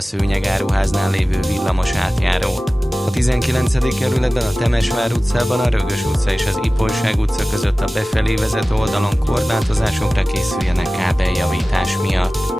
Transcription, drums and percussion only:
0.19 kick, closed hi-hat
0.34 closed hi-hat
0.44 open hi-hat
0.59 closed hi-hat
0.69 kick, closed hi-hat
0.84 closed hi-hat
0.94 open hi-hat
1.19 kick, closed hi-hat
1.33 closed hi-hat
1.43 open hi-hat
1.68 kick, closed hi-hat
1.83 closed hi-hat
1.93 open hi-hat
2.18 kick, closed hi-hat
2.33 closed hi-hat
2.43 open hi-hat
2.57 closed hi-hat
2.67 kick, closed hi-hat
2.82 closed hi-hat
2.92 open hi-hat
3.17 kick, closed hi-hat
3.32 closed hi-hat
3.42 open hi-hat
3.67 kick, closed hi-hat
3.81 closed hi-hat
3.91 open hi-hat
4.16 kick, closed hi-hat
4.31 closed hi-hat
4.41 open hi-hat
4.56 closed hi-hat
4.66 kick, closed hi-hat
4.80 closed hi-hat
4.90 open hi-hat
5.15 kick, closed hi-hat
5.30 closed hi-hat
5.40 open hi-hat
5.65 kick, closed hi-hat
5.80 closed hi-hat
5.90 open hi-hat
6.15 kick, closed hi-hat
6.29 closed hi-hat
6.39 open hi-hat
6.54 closed hi-hat
6.64 kick, closed hi-hat
6.79 closed hi-hat
6.89 open hi-hat
7.14 kick, closed hi-hat
7.28 closed hi-hat
7.38 open hi-hat
7.63 kick, closed hi-hat
7.78 closed hi-hat
7.88 open hi-hat
8.13 kick, closed hi-hat
8.28 closed hi-hat
8.38 open hi-hat
8.52 closed hi-hat
8.62 kick, snare, closed hi-hat
8.77 closed hi-hat
8.87 open hi-hat
9.12 kick, closed hi-hat
9.27 closed hi-hat
9.37 open hi-hat
9.62 kick, snare, closed hi-hat
9.76 closed hi-hat
9.86 open hi-hat
10.11 kick, closed hi-hat
10.26 closed hi-hat
10.36 open hi-hat
10.61 kick, snare, closed hi-hat
10.76 closed hi-hat
10.86 open hi-hat
11.10 kick, closed hi-hat
11.25 closed hi-hat
11.35 open hi-hat
11.60 kick, snare, closed hi-hat
11.75 closed hi-hat
11.85 open hi-hat
12.10 kick, closed hi-hat
12.24 closed hi-hat
12.34 open hi-hat
12.49 closed hi-hat

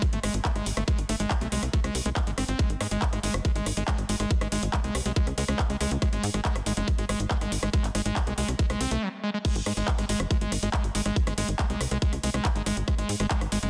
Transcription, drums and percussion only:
0.02 kick, cross-stick, closed hi-hat
0.13 closed hi-hat
0.23 cross-stick, open hi-hat
0.34 closed hi-hat
0.45 kick, clap, closed hi-hat
0.56 cross-stick, closed hi-hat
0.66 open hi-hat
0.77 cross-stick, closed hi-hat
0.88 kick, closed hi-hat
0.98 closed hi-hat
1.09 cross-stick, open hi-hat
1.20 closed hi-hat
1.31 kick, cross-stick, clap, closed hi-hat
1.41 closed hi-hat
1.52 open hi-hat
1.63 cross-stick, closed hi-hat
1.73 kick, closed hi-hat
1.84 cross-stick, closed hi-hat
1.95 open hi-hat
2.06 closed hi-hat
2.16 kick, cross-stick, clap, closed hi-hat
2.27 closed hi-hat
2.38 cross-stick, open hi-hat
2.48 closed hi-hat
2.59 kick, cross-stick, closed hi-hat
2.70 closed hi-hat
2.81 cross-stick, open hi-hat
2.91 closed hi-hat
3.02 kick, clap, closed hi-hat
3.13 cross-stick, closed hi-hat
3.23 open hi-hat
3.34 cross-stick, closed hi-hat
3.45 kick, closed hi-hat
3.56 closed hi-hat
3.66 cross-stick, open hi-hat
3.77 closed hi-hat
3.88 kick, cross-stick, clap, closed hi-hat
3.98 closed hi-hat
4.09 open hi-hat
4.20 cross-stick, closed hi-hat
4.31 kick, closed hi-hat
4.41 cross-stick, closed hi-hat
4.52 open hi-hat
4.63 closed hi-hat
4.73 kick, cross-stick, clap, closed hi-hat
4.84 closed hi-hat
4.95 cross-stick, open hi-hat
5.06 closed hi-hat
5.16 kick, closed hi-hat
5.27 cross-stick, closed hi-hat
5.38 open hi-hat
5.48 cross-stick, closed hi-hat
5.59 kick, clap, closed hi-hat
5.70 closed hi-hat
5.81 cross-stick, open hi-hat
5.91 closed hi-hat
6.02 kick, cross-stick, closed hi-hat
6.13 closed hi-hat
6.23 open hi-hat
6.34 cross-stick, closed hi-hat
6.45 kick, clap, closed hi-hat
6.56 cross-stick, closed hi-hat
6.66 open hi-hat
6.77 closed hi-hat
6.88 kick, cross-stick, closed hi-hat
6.98 closed hi-hat
7.09 cross-stick, open hi-hat
7.20 closed hi-hat
7.31 kick, clap, closed hi-hat
7.41 cross-stick, closed hi-hat
7.52 open hi-hat
7.63 cross-stick, closed hi-hat
7.73 kick, closed hi-hat
7.84 clap, closed hi-hat
7.95 cross-stick, open hi-hat
8.06 closed hi-hat
8.16 kick, cross-stick, clap, closed hi-hat
8.27 closed hi-hat
8.38 open hi-hat
8.48 cross-stick, closed hi-hat
8.59 kick, closed hi-hat
8.70 cross-stick, closed hi-hat
8.81 open hi-hat
8.91 closed hi-hat
9.45 kick, cross-stick, closed hi-hat, crash
9.56 closed hi-hat
9.66 cross-stick, open hi-hat
9.77 closed hi-hat
9.88 kick, clap, closed hi-hat
9.98 cross-stick, closed hi-hat
10.09 open hi-hat
10.20 cross-stick, closed hi-hat
10.31 kick, closed hi-hat
10.41 closed hi-hat
10.52 cross-stick, open hi-hat
10.63 closed hi-hat
10.73 kick, cross-stick, clap, closed hi-hat
10.84 closed hi-hat
10.95 open hi-hat
11.06 cross-stick, closed hi-hat
11.16 kick, closed hi-hat
11.27 cross-stick, closed hi-hat
11.38 open hi-hat
11.48 closed hi-hat
11.59 kick, cross-stick, clap, closed hi-hat
11.70 closed hi-hat
11.81 cross-stick, open hi-hat
11.91 closed hi-hat
12.02 kick, closed hi-hat
12.13 cross-stick, closed hi-hat
12.23 open hi-hat
12.34 cross-stick, closed hi-hat
12.45 kick, clap, closed hi-hat
12.56 closed hi-hat
12.66 cross-stick, open hi-hat
12.77 closed hi-hat
12.88 kick, cross-stick, closed hi-hat
12.98 closed hi-hat
13.09 open hi-hat
13.20 cross-stick, closed hi-hat
13.31 kick, clap, closed hi-hat
13.41 cross-stick, closed hi-hat
13.52 open hi-hat
13.63 closed hi-hat

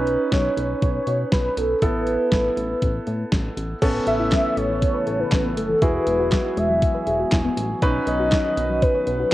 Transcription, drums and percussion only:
0.07 closed hi-hat
0.32 kick, snare, closed hi-hat
0.57 closed hi-hat
0.82 kick, closed hi-hat
1.07 closed hi-hat
1.32 kick, snare, closed hi-hat
1.57 closed hi-hat
1.82 kick, closed hi-hat
2.07 closed hi-hat
2.32 kick, snare, closed hi-hat
2.57 closed hi-hat
2.82 kick, closed hi-hat
3.07 closed hi-hat
3.32 kick, snare, closed hi-hat
3.57 closed hi-hat
3.82 kick, closed hi-hat, crash
4.07 closed hi-hat
4.32 kick, snare, clap, closed hi-hat
4.57 closed hi-hat
4.82 kick, closed hi-hat
5.07 closed hi-hat
5.32 kick, snare, clap, closed hi-hat
5.57 closed hi-hat
5.82 kick, closed hi-hat
6.07 closed hi-hat
6.32 kick, snare, clap, closed hi-hat
6.57 closed hi-hat
6.82 kick, closed hi-hat
7.07 closed hi-hat
7.32 kick, snare, clap, closed hi-hat
7.57 closed hi-hat
7.82 kick, closed hi-hat
8.07 closed hi-hat
8.32 kick, snare, clap, closed hi-hat
8.57 closed hi-hat
8.82 kick, closed hi-hat
9.07 closed hi-hat

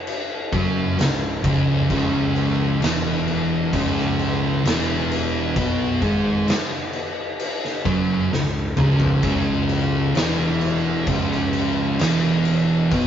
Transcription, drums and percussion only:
0.07 crash
0.53 kick, crash
0.99 snare, crash
1.44 kick, crash
1.90 kick, crash
2.36 crash
2.82 snare, crash
3.28 crash
3.73 kick, crash
3.98 snare
4.19 crash
4.65 snare, crash
5.12 crash
5.56 kick, crash
6.02 kick, crash
6.48 snare, crash
6.93 crash
7.40 crash
7.65 snare
7.85 kick, crash
8.33 snare
8.77 mid tom
9.00 floor tom
9.23 kick, crash
9.69 crash
10.15 snare, crash
10.61 crash
11.07 kick, crash
11.32 snare
11.53 crash
11.99 snare, crash
12.45 crash
12.91 kick, crash

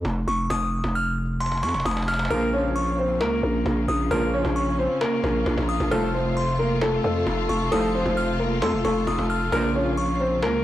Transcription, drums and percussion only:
0.05 cajon bass
0.28 cajon slap
0.50 cajon bass
0.73 cajon slap
0.78 cajon slap
0.84 cajon bass
0.90 cajon slap
0.95 cajon slap
1.18 cajon slap
1.25 cajon slap
1.33 cajon slap
1.40 cajon slap
1.46 cajon slap
1.48 cajon slap
1.52 cajon slap
1.55 cajon slap
1.57 cajon slap
1.63 cajon slap
1.69 cajon slap
1.70 cajon slap
1.74 cajon slap
1.78 cajon slap
1.80 cajon slap
1.85 cajon bass, cajon slap
1.91 cajon slap
1.97 cajon slap
2.02 cajon slap
2.08 cajon slap
2.14 cajon slap
2.19 cajon slap
2.25 cajon slap
2.31 cajon bass
2.53 cajon slap
2.61 cajon slap
2.68 cajon slap
2.76 cajon slap
2.98 cajon slap
3.06 cajon slap
3.13 cajon slap
3.21 cajon slap
3.43 cajon slap
3.66 cajon bass
3.89 cajon slap
4.11 cajon bass
4.33 cajon slap
4.45 cajon bass
4.56 cajon slap
4.79 cajon slap
4.86 cajon slap
4.94 cajon slap
5.01 cajon slap
5.09 cajon slap
5.16 cajon slap
5.24 cajon bass
5.29 cajon slap
5.35 cajon slap
5.41 cajon slap
5.46 cajon bass
5.52 cajon slap
5.58 cajon bass
5.63 cajon slap
5.69 cajon slap
5.80 cajon bass
5.91 cajon bass
6.14 cajon slap
6.22 cajon slap
6.29 cajon slap
6.37 cajon slap
6.59 cajon slap
6.67 cajon slap
6.74 cajon slap
6.81 cajon slap
7.04 cajon slap
7.27 cajon bass
7.49 cajon slap
7.72 cajon bass
8.00 cajon slap
8.06 cajon bass
8.11 cajon slap
8.17 cajon slap
8.40 cajon slap
8.47 cajon slap
8.55 cajon slap
8.62 cajon slap
8.70 cajon slap
8.77 cajon slap
8.85 cajon bass
8.92 cajon slap
9.00 cajon slap
9.07 cajon bass
9.13 cajon slap
9.18 cajon bass
9.24 cajon slap
9.52 cajon bass
9.75 cajon slap
9.82 cajon slap
9.90 cajon slap
9.98 cajon slap
10.20 cajon slap
10.28 cajon slap
10.35 cajon slap
10.42 cajon slap

